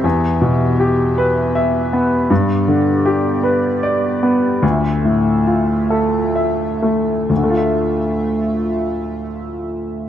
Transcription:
<<
  \new Staff \with { instrumentName = "Analog synth pad" } { \time 3/4 \key d \dorian \tempo 4 = 74 << { <g' e''>2. | <g' d''>2. | <f' e''>2. | <f' e''>2. | } \\ { b2.~ | b2. | a2. | a2. | } >> }
  \new Staff \with { instrumentName = "Grand piano" } { \time 3/4 \key d \dorian e,8 b,8 g'8 b'8 e''8 b8 | g,8 d8 g'8 b'8 d''8 b8 | d,8 a,8 f'8 a'8 e''8 a8 | <d, d a f' e''>2. | }
>>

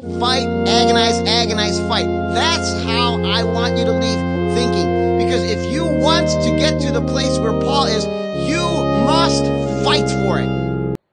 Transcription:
<<
  \new Staff \with { instrumentName = "Trumpet section" } { \time 12/8 \key f \minor \tempo 4. = 45 f''4. f''4. c''2. | c''4. ees''2. f''4. | }
  \new Staff \with { instrumentName = "French horn section" } { \time 12/8 \key f \minor f'2. aes'8 bes'8 c''8 aes'8 bes'8 c''8~ | c''4. c''8 bes'8 aes'8 aes'2. | }
  \new Staff \with { instrumentName = "Euphonium" } { \time 12/8 \key f \minor bes4. aes4. c'4. f'4. | ees'4~ ees'16 des'16 c'4~ c'16 r16 des'2~ des'8 r8 | }
  \new Staff \with { instrumentName = "Trombone" } { \clef bass \time 12/8 \key f \minor aes8 g8 f8 f1~ f8 | g4 r8 g4. f8 f8 bes8 aes8 g8 f8 | }
  \new Staff \with { instrumentName = "Tuba" } { \clef bass \time 12/8 \key f \minor f,1. | ees,2~ ees,8 r8 des,4. c,4. | }
>>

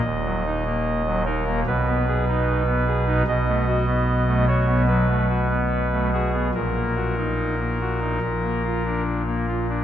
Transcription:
<<
  \new Staff \with { instrumentName = "Pipe organ" } { \time 4/4 \key ees \minor \tempo 4 = 74 ees''4. bes'8 ces''2 | dis''4. des''8 b'4. aes'8 | bes'2. r4 | }
  \new Staff \with { instrumentName = "Pipe organ" } { \time 4/4 \key ees \minor << { ees,16 ges16 ees'16 bes8 ges16 ees'16 bes16 ces16 ces'16 aes'16 ees'8 ces'16 aes'16 ees'16 | b,16 a16 fis'16 b8 a16 fis'16 b16 fis16 a16 fis'16 b8 a16 fis'16 b16 | bes,16 bes16 ges'16 ees'8 bes16 ges'16 ees'16 bes,16 bes16 f'16 d'8 bes16 f'16 d'16 | } \\ { ees,,2 ces,2 | b,,1 | bes,,2 bes,,2 | } >> }
>>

